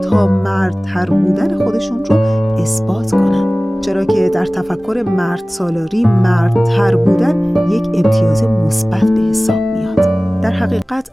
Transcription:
nylon-string guitar
Already playing: D4 C#5
0.11 G2 B4
1.10 G3 D4
1.60 D5
2.10 A2 C#5
3.12 G3 C#4 B4
4.09 A4
5.06 G4
6.04 A#2
6.55 A#4
7.06 F3 D4
7.55 D5
8.04 A2 C#5
9.01 A3 E4
9.49 E5
9.97 F#2 D5

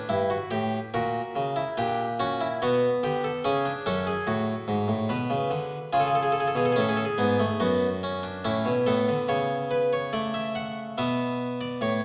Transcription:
harpsichord
Already playing: B4
0.09 G2 E4
0.30 F#4
0.51 A2 G4
0.94 A#2 F#4 A#4
1.36 C#3
1.56 E4
1.77 A#2 D4 G4
2.20 C#4 F#4
2.41 E4
2.62 B2 B3 F#4
3.03 D3 G4
3.24 A4
3.45 C#3 C#4 G#4
3.66 D4
3.86 F#2 C#4 A4
4.07 G#4
4.27 A2 F#4
4.68 G#2
4.88 A2
5.09 B2 B4
5.30 C#3
5.51 D3
5.93 C#3 F4 G#4
6.00 A4
6.07 G#4
6.15 A4
6.23 G#4
6.32 A4
6.40 G#4
6.48 A4
6.55 B2 G#4
6.65 A4
6.72 C#4 G#4
6.77 A2 A4
6.89 G#4
6.97 A4
7.05 G#4
7.18 G#2 B3
7.40 A3
7.60 F#2 B3 F#4
8.03 C#4
8.23 D4
8.45 A2 C#4 E4
8.65 B2
8.86 A2 B3 A4
9.09 D3
9.28 C#3 C#5
9.71 B4
9.93 C#5
10.13 A3 D5
10.34 E5
10.55 F#5
10.98 B2 B3 E5
11.61 D5
11.81 A2 C#5

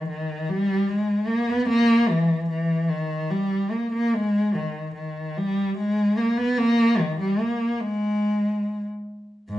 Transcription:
cello
0.09 D#3
0.49 G3
0.89 G#3
1.27 A#3
1.50 B3
1.69 A#3
2.09 E3
2.49 E3
2.89 D#3
3.30 G3
3.71 A#3
3.93 A#3
4.14 G#3
4.54 D#3
4.95 D#3
5.37 G3
5.77 G#3
6.17 A#3
6.37 B3
6.58 A#3
6.99 D#3
7.20 G3
7.40 A#3
7.80 G#3
9.49 G#2

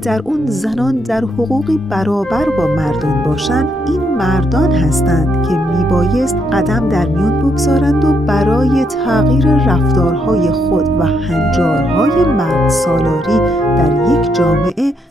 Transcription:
pipe organ
Already playing: G#2
0.34 C#3
0.72 C3
0.90 A#2
1.11 G#2
2.24 D#1 D#2 C5
2.44 G1 G2
2.63 G#1 G#2
2.82 A#1 A#2 A#4
3.02 C2 C3 G#4
3.19 D2 D3
3.39 D#2 D#3 G4
3.77 D2 D3
3.97 F4
4.15 C2 C3 G4
4.53 D#4
4.91 F4
5.28 G4
5.46 G#4
5.64 G1 G2 G4
6.21 G#1 G#2 F4
6.40 A#1 A#2 D#4
6.60 C2 C3
6.79 D2 D3 D4
7.16 G4
7.55 F4
7.92 G4
8.31 G#4
8.69 G4
8.88 F4
9.06 C2 C3 D#4
9.43 G#4
9.80 G4
9.99 F4
10.18 A#1 A#2 D#4
10.36 G#1 G#2
10.55 G1 G2
10.75 F1 F2
10.92 G1 G2
11.12 G#1 G#2
11.31 F1 F2 G#3 F5
11.51 C4
11.68 A#1 A#2 C#4
11.88 D#4 D#5
12.07 G#1 G#2 F4 C#5
12.27 G4
12.46 C2 C3 G#4 C5
12.85 A#1 A#2 G4
13.04 A#4
13.23 G#1 G#2 F4 C5
13.60 C2 C3 G#4
13.97 A#1 A#2 A#4
14.36 G#1 G#2 C5
14.55 C#5

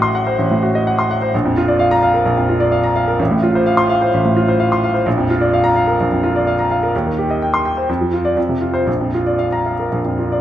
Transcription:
grand piano
Already playing: A1 A2 F#4 D#5 F#5
0.02 C6
0.15 F#5
0.27 C5
0.39 A1
0.51 A2
0.63 F#4
0.75 D#5
0.87 F#5
0.99 C6
1.11 F#5
1.22 C5
1.34 A#1
1.45 F2
1.57 F4
1.68 D5
1.79 F5
1.91 A#5
2.03 F5
2.14 A#4
2.25 A#1
2.37 F2
2.49 F4
2.60 D5
2.72 F5
2.84 A#5
2.96 F5
3.08 A#4
3.19 A1
3.31 A2
3.43 F4
3.55 C5
3.66 F5
3.77 C6
3.89 F5
4.01 C5
4.14 A1
4.25 A2
4.37 F4
4.48 C5
4.60 F5
4.72 C6
4.84 F5
4.94 C5
5.06 A#1
5.18 F2
5.30 F4
5.41 D5
5.53 F5
5.64 A#5
5.76 F5
5.87 A#4
6.00 A#1
6.12 F2
6.23 F4
6.36 D5
6.47 F5
6.59 A#5
6.71 F5
6.83 A#4
6.96 D#2
7.06 D#3
7.18 G4
7.30 D#5
7.42 G5
7.54 C6
7.65 G5
7.77 C5
7.89 F2
8.01 F3
8.13 F4
8.25 D5
8.37 F2
8.49 C3
8.61 F4
8.74 C5
8.87 A#1
9.01 F2
9.14 F4
9.27 D5
9.39 F5
9.52 A#5
9.66 F5
9.79 A#4
9.92 A#1
10.05 F2
10.18 F4
10.32 D5

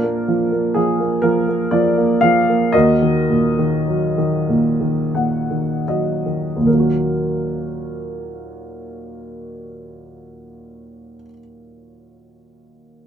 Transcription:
upright piano
Already playing: A#2 D4 F4 A#4
0.04 A#3
0.28 F3
0.52 A#3
0.74 F3 G#4
1.00 A#3
1.22 F3 A#4
1.48 A#3
1.71 F3 D5
1.98 A#3
2.21 F3 F5
2.50 A#3
2.72 D#2 F#4 A#4 D#5
3.02 D#3
3.30 A#2
3.59 D#3
3.88 F#3
4.18 D#3
4.49 A#2
4.81 D#3
5.15 A#2 F#5
5.51 D#3
5.88 F#3 D#5
6.26 D#3
6.56 D#2
6.61 A#2
6.65 D#3 A#4
6.70 F#3
6.75 A#3
6.80 F#4

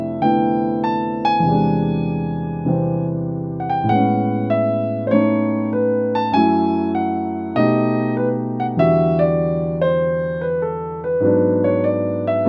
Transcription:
grand piano
Already playing: F2 C3 G3 A3 D4 E4 E5
0.21 D3 A3 B3 E4 G5
0.84 A5
1.25 G#5
1.40 E2 C3
1.45 G3 G#3
1.51 D4
2.65 C3 E3 G3 C4
3.60 F#5
3.70 G5
3.84 A2 G#3
3.89 B3 F#5
3.95 C#4
4.50 E5
5.07 A3 C5
5.11 C#4 D#4 C#5
5.73 B4
6.15 A5
6.32 F#2 F#3 A3 G#5
6.37 E4
6.95 F#5
7.55 B2 A3 D#4 G4 D#5
8.17 B4
8.60 F#5
8.77 E2 D3 G3 F#4 E5
9.19 D5
9.81 C5
10.41 B4
10.62 A4
11.04 B4
11.20 G#2 F#3 B3
11.25 D4
11.64 C#5
11.84 D5
12.27 E5
12.45 C#3 A3

